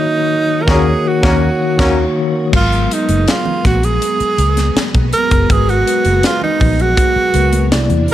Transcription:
Already playing: tine electric piano D#3 A#3 F#4 C#5, tenor saxophone D#4, string machine A#4 F#5 C#6 D#6
0.63 tine electric piano D#3 A#3, tenor saxophone A#4
0.67 fingered electric bass D#2, trombone section F#3 A#3 C#4, clean electric guitar C#4 A#4, tenor saxophone G#4, tine electric piano C#5, kick, snare
0.74 tine electric piano F#4
1.08 tenor saxophone F#4
1.21 fingered electric bass D#2, tine electric piano D#3 A#3 C#5, trombone section F#3 A#3 C#4, clean electric guitar C#4 A#4, kick, snare
1.30 tine electric piano F#4
1.77 fingered electric bass D#2, tine electric piano D#3 A#3 C#5, trombone section F#3 A#3 C#4, clean electric guitar C#4 A#4, kick, snare, crash
1.86 tine electric piano F#4
2.52 fingered electric bass G#1, string machine F#3 B3 G#4 A#5, tine electric piano F#3 G#3 B3 A#4, kick, crash, muted conga, low conga
2.56 tenor saxophone F4
2.72 closed hi-hat
2.91 tenor saxophone D#4, closed hi-hat, muted conga
3.09 fingered electric bass F#1, closed hi-hat, high conga
3.27 tenor saxophone F4, snare, closed hi-hat, muted conga
3.45 low conga
3.65 fingered electric bass A#1, tenor saxophone F#4, kick, snare, closed hi-hat, muted conga, high conga, low conga
3.83 tenor saxophone G#4, closed hi-hat
4.01 closed hi-hat, muted conga
4.20 muted fingered electric bass stroke, closed hi-hat
4.38 fingered electric bass C#2, closed hi-hat, muted conga
4.57 snare, closed hi-hat, high conga
4.75 muted fingered electric bass stroke, snare, closed hi-hat, muted conga, high conga
4.94 fingered electric bass B1, kick, closed hi-hat, high conga
5.13 tenor saxophone A#4, closed hi-hat, muted conga
5.31 fingered electric bass F#1, kick, closed hi-hat
5.48 fingered electric bass G#1, tine electric piano G#3 F#4 A#4 B4, tenor saxophone G#4, kick, closed hi-hat, muted conga, low conga
5.69 tenor saxophone F#4, closed hi-hat
5.87 closed hi-hat
6.05 fingered electric bass F#1, closed hi-hat, high conga
6.23 tenor saxophone F4, snare, closed hi-hat
6.42 tenor saxophone D#4, low conga
6.60 fingered electric bass A#1, kick, open hi-hat, muted conga, low conga
6.80 tenor saxophone F#4, closed hi-hat
6.97 kick, closed hi-hat, muted conga
7.16 muted fingered electric bass stroke
7.34 fingered electric bass C#2, tine electric piano G#3 F#4 A#4 B4, closed hi-hat, muted conga
7.53 closed hi-hat, high conga
7.71 fingered electric bass C2, tine electric piano C3 A#3 E4 D5, string machine D3 A#3 C4 E4, snare, closed hi-hat, muted conga, high conga
7.90 fingered electric bass E2, closed hi-hat, high conga
8.08 open hi-hat, muted conga

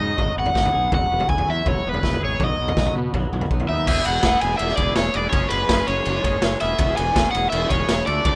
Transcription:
Already playing: clean electric guitar F#3 B3 D#4 F#4
0.00 fingered electric bass G#2, overdriven electric guitar D#5
0.16 fingered electric bass G#1, clean electric guitar F#3, kick, floor tom
0.35 fingered electric bass G#1, clean electric guitar B3, overdriven electric guitar F#5
0.46 floor tom
0.54 fingered electric bass G#1, clean electric guitar D#4, kick, snare
0.65 floor tom
0.72 fingered electric bass B1, clean electric guitar G#4
0.91 fingered electric bass E1, clean electric guitar F#3, overdriven electric guitar F#5, kick, floor tom
1.09 fingered electric bass E1, clean electric guitar B3
1.20 floor tom
1.29 fingered electric bass E1, clean electric guitar F#3, overdriven electric guitar G#5, kick
1.38 floor tom
1.47 fingered electric bass E2, clean electric guitar E4, overdriven electric guitar E5
1.65 fingered electric bass E1, clean electric guitar F#3, overdriven electric guitar C#5, kick, floor tom
1.85 fingered electric bass E1, clean electric guitar B3
1.89 overdriven electric guitar B4
1.94 floor tom
2.01 fingered electric bass E1, clean electric guitar E4, kick, snare
2.13 floor tom
2.20 fingered electric bass G#1, clean electric guitar G#4
2.25 overdriven electric guitar C#5
2.39 fingered electric bass B1, clean electric guitar F#3, kick, floor tom
2.44 overdriven electric guitar D#5
2.59 fingered electric bass B1, clean electric guitar F#3
2.68 floor tom
2.76 fingered electric bass B1, clean electric guitar F#3, kick, snare, mid tom
2.86 floor tom
2.95 fingered electric bass B2, clean electric guitar B3
3.14 fingered electric bass B1, clean electric guitar F#3, kick, floor tom
3.33 fingered electric bass B1, clean electric guitar F#3, mid tom
3.41 floor tom
3.51 fingered electric bass B1, clean electric guitar B3, kick
3.60 floor tom
3.69 fingered electric bass D#2, clean electric guitar D#4, overdriven electric guitar E5
3.86 fingered electric bass E1, clean electric guitar E3 B3 E4 G#4, overdriven electric guitar E5, kick, crash
4.05 fingered electric bass E1, overdriven electric guitar F#5, ride
4.22 fingered electric bass E1, clean electric guitar E3 B3 E4 G#4, kick, snare, ride
4.40 fingered electric bass E1, clean electric guitar B3 E4 G#4, overdriven electric guitar G#5, ride
4.58 fingered electric bass E1, overdriven electric guitar E5, ride
4.68 snare
4.76 fingered electric bass E1, clean electric guitar E4 G#4, overdriven electric guitar D5, kick, ride
4.80 clean electric guitar B3
4.96 fingered electric bass E1, overdriven electric guitar C#5, snare, ride
5.14 fingered electric bass E1, clean electric guitar B3 E4 G#4, overdriven electric guitar D5, ride
5.30 fingered electric bass F#1, clean electric guitar F#3 G#3 C#4 G#4, overdriven electric guitar C#5, kick, ride
5.49 fingered electric bass F#1, overdriven electric guitar B4, ride
5.69 fingered electric bass F#1, clean electric guitar F#3 G#3 C#4 G#4, kick, snare, ride
5.87 fingered electric bass F#1, clean electric guitar G#3 C#4 G#4, overdriven electric guitar C#5, ride
6.05 fingered electric bass F#1, ride
6.24 fingered electric bass F#1, clean electric guitar G#3 C#4 G#4, kick, ride
6.42 fingered electric bass F#1, snare, ride
6.60 fingered electric bass E1, clean electric guitar E3 B3 C#4 G#4, overdriven electric guitar E5, ride
6.77 fingered electric bass E1, clean electric guitar E3 B3 C#4 G#4, kick, ride
6.97 fingered electric bass E1, overdriven electric guitar G#5, ride
7.14 fingered electric bass E1, clean electric guitar E3 B3 C#4 G#4, kick, snare, ride
7.31 fingered electric bass E1, clean electric guitar C#4 G#4, overdriven electric guitar F#5, ride
7.36 clean electric guitar B3
7.50 fingered electric bass E1, overdriven electric guitar E5, ride
7.69 fingered electric bass E1, clean electric guitar B3 C#4 G#4, overdriven electric guitar C#5, kick, ride
7.89 fingered electric bass E1, snare, ride
8.06 fingered electric bass D2, clean electric guitar E3 A3 D4 A4, overdriven electric guitar D5, ride
8.24 fingered electric bass D2, clean electric guitar E3 A3 D4 A4, overdriven electric guitar D5, kick, ride

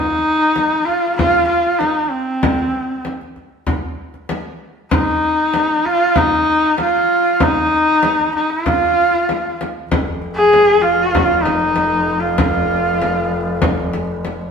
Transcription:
Already playing: horsehead fiddle D#4
0.56 frame drum
0.72 frame drum
0.85 horsehead fiddle F4, frame drum
1.17 horsehead fiddle F4, frame drum
1.48 horsehead fiddle F4
1.65 frame drum
1.79 horsehead fiddle D#4, frame drum
2.10 horsehead fiddle C4
2.43 frame drum
3.05 frame drum
3.21 frame drum
3.36 frame drum
3.67 frame drum
4.14 frame drum
4.29 frame drum
4.91 horsehead fiddle D#4, frame drum
5.54 frame drum
5.70 frame drum
5.85 horsehead fiddle F4, frame drum
6.16 horsehead fiddle D#4, frame drum
6.63 frame drum
6.78 horsehead fiddle F4, frame drum
7.40 horsehead fiddle D#4, frame drum
8.03 frame drum
8.19 frame drum
8.34 horsehead fiddle D#4, frame drum
8.50 horsehead fiddle F4
8.66 frame drum
9.13 frame drum
9.29 frame drum
9.61 frame drum
9.90 double bass F1, frame drum
10.22 frame drum
10.36 horsehead fiddle G#4
10.53 frame drum
10.81 horsehead fiddle F4, frame drum
11.15 frame drum
11.43 horsehead fiddle D#4, frame drum
11.76 frame drum
12.07 frame drum
12.20 horsehead fiddle F4
12.38 frame drum
12.71 frame drum
13.02 frame drum
13.32 frame drum
13.62 frame drum
13.94 frame drum
14.25 frame drum

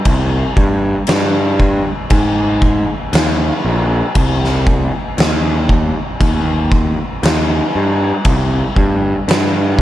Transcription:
0.05 picked electric bass C2, kick, crash
0.57 picked electric bass G2, kick
1.07 picked electric bass G2, snare, crash
1.60 kick
2.10 picked electric bass G#2, kick, crash
2.62 kick
3.13 picked electric bass D#2, snare, crash
3.64 picked electric bass A#1
4.15 picked electric bass C2, kick, crash
4.44 snare
4.67 kick
5.18 picked electric bass D#2, snare, crash
5.69 kick
6.21 picked electric bass D#2, kick, crash
6.72 kick
7.23 picked electric bass D#2, snare, crash
7.75 picked electric bass G2
8.25 picked electric bass C2, kick, crash
8.76 picked electric bass G2, kick
9.28 picked electric bass G2, snare, crash

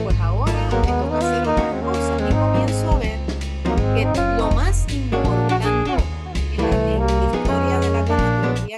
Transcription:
0.10 upright bass G#1, kick, ride
0.46 hollow-body jazz guitar G3 A#3 F4 A4, hi-hat pedal, ride
0.71 alto saxophone F#3, hollow-body jazz guitar G#3 B3 F#4 A#4, trombone A#3, ride
0.83 upright bass D#2, alto saxophone G#3, trombone B3, kick, ride
1.03 alto saxophone A#3, trombone C#4
1.10 alto saxophone B3, trombone D#4
1.20 alto saxophone B3, trombone F4, hi-hat pedal, ride
1.44 alto saxophone A#3, trombone D#4, ride
1.57 upright bass D#2, hollow-body jazz guitar D#3 A#3 C#4 F#4, kick, ride
1.72 alto saxophone G#3, trombone C4
1.82 alto saxophone A#3, trombone C#4
1.94 hi-hat pedal, ride
2.18 alto saxophone G#3, trombone C4, ride
2.30 upright bass G#1, alto saxophone C4, trombone D#4, kick, ride
2.54 hollow-body jazz guitar F#3 A#3 C4
2.68 alto saxophone G#3, trombone C4, hi-hat pedal, ride
2.91 upright bass C2, kick, ride
3.04 upright bass C#2, kick, ride
3.28 snare
3.41 hi-hat pedal, ride
3.65 hollow-body jazz guitar F3 C4 D#4, alto saxophone F#3, trombone A#3, ride
3.77 upright bass G#1, alto saxophone G#3, trombone C4, kick, ride
4.01 alto saxophone C4, trombone D#4
4.14 upright bass F#1, alto saxophone C#4, trombone F4, hi-hat pedal, ride
4.38 alto saxophone C4, trombone D#4, ride
4.51 upright bass F1, kick, ride
4.87 upright bass G#1, hi-hat pedal, ride
5.12 hollow-body jazz guitar G#3 D4 F#4, alto saxophone A#3, trombone C#4
5.23 upright bass A#1, alto saxophone A#3, kick, ride
5.28 trombone D4
5.49 alto saxophone D4, trombone F#4, ride
5.61 alto saxophone D4, trombone G#4, hi-hat pedal
5.85 alto saxophone D4, trombone F#4, muted upright bass stroke, ride
5.98 upright bass D#2, kick, ride
6.35 upright bass C#2, hi-hat pedal, ride
6.58 alto saxophone E3, hollow-body jazz guitar G3 A#3 E4, trombone A3, ride
6.71 upright bass C2, kick, ride
6.97 alto saxophone G3, trombone A#3
7.08 hi-hat pedal, ride
7.32 hollow-body jazz guitar F3 B3 D#4 G#4, muted upright bass stroke, ride
7.45 upright bass F2, alto saxophone G#3, trombone C#4, kick, ride
7.82 hi-hat pedal, ride
8.06 alto saxophone A#3, trombone D4, ride
8.18 upright bass A#1, kick, ride
8.43 hollow-body jazz guitar G#3 B3 D4
8.55 hi-hat pedal

